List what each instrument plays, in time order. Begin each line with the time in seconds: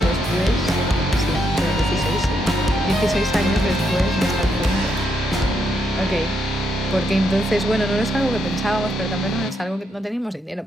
0.02 fingered electric bass D#1, distorted electric guitar F2 C3 F3, kick
0.23 fingered electric bass A1, distorted electric guitar F2 C3 F3, open hi-hat
0.47 fingered electric bass F1, kick
0.67 fingered electric bass F1, distorted electric guitar F2 C3 F3, snare, open hi-hat
0.89 fingered electric bass F1, distorted electric guitar F2 C3 F3, kick
1.11 fingered electric bass G1, distorted electric guitar G2 D3 G3, kick, open hi-hat
1.35 fingered electric bass G1, lead electric guitar G5
1.55 fingered electric bass G1, distorted electric guitar G2 D3 G3, lead electric guitar A#5, snare, open hi-hat
1.78 fingered electric bass G1, distorted electric guitar G2 D3 G3, kick
2.00 fingered electric bass G1, distorted electric guitar G2 D3 G3, open hi-hat
2.24 fingered electric bass F1, kick
2.44 fingered electric bass G1, distorted electric guitar G2 D3 G3, snare, open hi-hat
2.49 lead electric guitar A#5
2.67 fingered electric bass F1, distorted electric guitar F2 C3 F3, kick
2.71 lead electric guitar G5
2.88 fingered electric bass F1, distorted electric guitar F2 C3 F3, open hi-hat
2.93 lead electric guitar D#5
3.12 fingered electric bass F1, lead electric guitar C5
3.33 fingered electric bass F1, distorted electric guitar F2 C3 F3, snare, open hi-hat
3.54 fingered electric bass D#1, distorted electric guitar F2 C3 F3, kick
3.69 snare
3.77 fingered electric bass A1, distorted electric guitar F2 C3 F3, open hi-hat
3.99 fingered electric bass F1, kick
4.21 fingered electric bass F1, distorted electric guitar F2 C3 F3, snare, open hi-hat
4.43 fingered electric bass D1, distorted electric guitar F2 C3 F3, kick
4.63 fingered electric bass C1, distorted electric guitar C2 G2, kick, crash
4.68 distorted electric guitar C3
5.32 snare
5.42 kick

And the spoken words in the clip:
después, sí, ¿no? Fueron 16, sí. 16 años después de estar juntos. Ok, porque entonces, bueno, no es algo que pensábamos, pero también no es algo que no teníamos dinero